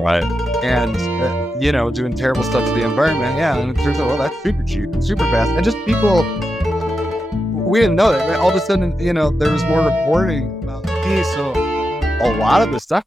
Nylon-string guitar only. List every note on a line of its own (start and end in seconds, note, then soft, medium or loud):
0.00 0.17 G4 soft
0.00 0.17 A4 soft
0.00 0.17 C#5 soft
0.22 0.68 A#3 medium
0.45 0.67 F4 soft
0.45 0.67 A#4 soft
0.45 0.68 D5 medium
0.69 1.07 F4 medium
0.69 1.07 A#4 soft
0.69 1.08 D5 medium
0.92 1.39 F3 medium
1.17 1.38 F4 medium
1.17 1.39 A#4 soft
1.17 1.39 D5 medium
1.39 1.59 F4 soft
1.39 1.59 A#4 soft
1.39 1.59 D5 soft
1.63 2.10 D3 medium
1.88 2.10 D4 soft
1.88 2.10 E4 soft
1.88 2.10 F4 medium
2.11 2.50 D4 soft
2.11 2.50 E4 soft
2.11 2.50 F4 medium
2.34 2.81 A3 medium
2.59 2.81 D4 medium
2.59 2.81 E4 medium
2.59 2.82 F4 medium
2.82 3.01 D4 medium
2.82 3.01 E4 soft
2.82 3.01 F4 medium
3.05 3.51 G3 medium
3.29 3.51 G4 soft
3.29 3.52 A4 soft
3.29 3.52 A#4 medium
3.52 3.90 G4 medium
3.52 3.91 A4 soft
3.52 3.91 A#4 medium
3.77 4.23 D3 medium
4.01 4.21 G4 medium
4.01 4.22 A4 medium
4.01 4.22 A#4 medium
4.22 4.41 G4 soft
4.22 4.41 A4 soft
4.22 4.42 A#4 soft
4.46 4.92 E3 medium
4.70 4.92 D4 soft
4.70 4.93 E4 soft
4.70 4.93 G4 medium
4.93 5.32 D4 medium
4.93 5.33 E4 medium
4.93 5.33 G4 medium
5.17 5.64 E3 medium
5.41 5.63 D4 medium
5.41 5.63 E4 medium
5.41 5.64 G4 medium
5.64 5.83 D4 soft
5.64 5.84 E4 soft
5.64 5.84 G4 medium
5.89 6.36 A3 medium
6.14 6.36 E4 soft
6.14 6.37 A4 medium
6.14 6.37 C#5 medium
6.37 6.77 E4 soft
6.37 6.77 A4 soft
6.37 6.77 C#5 soft
6.61 7.08 E3 medium
6.86 7.07 E4 medium
6.86 7.08 A4 medium
6.86 7.08 C#5 medium
7.09 7.28 E4 soft
7.09 7.28 A4 soft
7.09 7.28 C#5 soft
7.32 7.79 A3 medium
7.57 7.79 E4 medium
7.57 7.80 A4 soft
7.57 7.80 D5 soft
7.80 8.19 E4 soft
7.80 8.19 A4 medium
7.80 8.19 D5 soft
8.04 8.50 E3 medium
8.29 8.49 E4 medium
8.29 8.50 A4 medium
8.29 8.50 D5 medium
8.51 8.70 E4 soft
8.51 8.70 A4 soft
8.51 8.70 D5 soft
8.76 9.21 E3 medium
8.99 9.21 E4 medium
8.99 9.22 G4 soft
8.99 9.21 A#4 medium
9.22 9.60 E4 medium
9.22 9.60 G4 medium
9.22 9.60 A#4 medium
9.44 9.90 E3 medium
9.68 9.90 E4 medium
9.68 9.90 G4 medium
9.68 9.90 A#4 medium
9.91 10.10 E4 medium
9.91 10.10 G4 soft
9.91 10.10 A#4 medium
10.15 10.61 A3 medium
10.40 10.60 G4 soft
10.40 10.61 A4 medium
10.40 10.61 C#5 medium
10.62 10.99 G4 soft
10.62 11.00 A4 medium
10.62 11.00 C#5 medium
10.84 11.30 E3 medium
11.09 11.30 G4 medium
11.09 11.30 A4 medium
11.09 11.31 C#5 medium
11.31 11.50 G4 soft
11.31 11.50 A4 soft
11.31 11.51 C#5 medium
11.54 12.01 D3 medium
11.78 12.00 D4 soft
11.78 12.00 F4 soft
11.78 12.01 A4 medium
12.01 12.40 D4 soft
12.01 12.40 F4 soft
12.01 12.41 A4 medium
12.26 12.73 A3 medium
12.49 12.73 D4 medium
12.49 12.73 F4 medium
12.49 12.73 A4 medium
12.74 12.79 D4 soft
12.74 12.79 F4 soft
12.74 12.79 A4 soft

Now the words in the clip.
right? And uh, you know, doing terrible stuff to the environment. Yeah, and it turns out, well, that's super cheap and super fast, and just people. Uh, we didn't know that. All of a sudden, you know, there was more reporting about like, hey, so a lot of the stuff